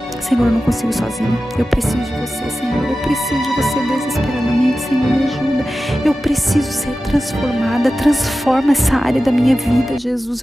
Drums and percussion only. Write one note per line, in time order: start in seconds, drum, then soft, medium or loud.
0.38 taiko medium
0.96 taiko high medium
1.25 taiko high medium
1.55 taiko low medium
1.84 taiko medium
2.72 taiko medium
3.58 taiko medium
4.15 taiko medium
5.02 taiko medium
5.89 taiko medium
6.47 taiko medium
7.33 taiko medium
8.21 taiko medium
8.79 taiko medium
9.67 taiko medium